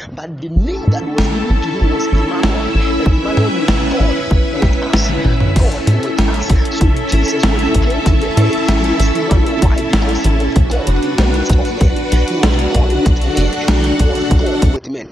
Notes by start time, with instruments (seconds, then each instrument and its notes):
0.56 analog synth bass A1, string machine C#4 E4 A4 E5
0.87 analog synth bass A2
1.18 analog synth bass A1, snare
1.50 analog synth bass A1
1.81 analog synth bass A1
2.12 analog synth bass A1
2.43 analog synth bass A1, snare
2.75 analog synth bass A1
3.06 analog synth bass A1, string machine B4, kick
3.37 analog synth bass A2, snare
3.68 analog synth bass A1, snare
4.00 analog synth bass A1
4.31 analog synth bass A1, kick
4.62 analog synth bass A1, kick, snare
4.93 analog synth bass A1, snare
5.09 high tom
5.25 analog synth bass A1, mid tom
5.40 mid tom
5.56 analog synth bass A1, string machine C#4 E4 A4 E5, kick, closed hi-hat, crash
5.72 closed hi-hat
5.87 analog synth bass A2, closed hi-hat
6.03 closed hi-hat
6.18 analog synth bass A1, snare, closed hi-hat
6.34 closed hi-hat
6.50 analog synth bass A1, kick, closed hi-hat
6.65 closed hi-hat
6.81 analog synth bass A1, kick, closed hi-hat
6.97 closed hi-hat
7.12 analog synth bass A1, closed hi-hat
7.28 closed hi-hat
7.43 analog synth bass A1, snare, closed hi-hat
7.59 closed hi-hat
7.74 analog synth bass A1, kick, closed hi-hat
7.90 closed hi-hat
8.06 analog synth bass A1, kick, closed hi-hat
8.22 closed hi-hat
8.37 analog synth bass A2, closed hi-hat
8.53 closed hi-hat
8.68 analog synth bass A1, snare, closed hi-hat
8.84 closed hi-hat
8.99 analog synth bass A1, closed hi-hat
9.15 closed hi-hat
9.31 analog synth bass A1, kick, closed hi-hat
9.46 closed hi-hat
9.62 analog synth bass A1, kick, closed hi-hat
9.78 closed hi-hat
9.93 analog synth bass A1, snare, closed hi-hat
10.09 closed hi-hat
10.24 analog synth bass A1, closed hi-hat
10.40 closed hi-hat
10.56 analog synth bass B1, string machine D4 F#4 B4 F#5, kick, closed hi-hat
10.71 closed hi-hat
10.87 analog synth bass F#1, closed hi-hat
11.03 closed hi-hat
11.18 analog synth bass B1, snare, closed hi-hat
11.34 closed hi-hat
11.49 analog synth bass B1, kick, closed hi-hat
11.65 closed hi-hat
11.81 analog synth bass B1, kick, closed hi-hat
11.96 closed hi-hat
12.12 analog synth bass B1, closed hi-hat
12.28 closed hi-hat
12.43 analog synth bass B1, snare, closed hi-hat
12.59 closed hi-hat
12.75 analog synth bass B1, kick, closed hi-hat
12.90 closed hi-hat
13.06 analog synth bass B1, string machine A4, kick, closed hi-hat
13.21 closed hi-hat
13.37 analog synth bass F#1, closed hi-hat
13.53 closed hi-hat
13.68 analog synth bass B1, snare, closed hi-hat
13.84 closed hi-hat
13.99 analog synth bass B1, kick, closed hi-hat
14.15 closed hi-hat
14.31 analog synth bass B1, kick, closed hi-hat
14.46 closed hi-hat
14.62 analog synth bass B1, kick, closed hi-hat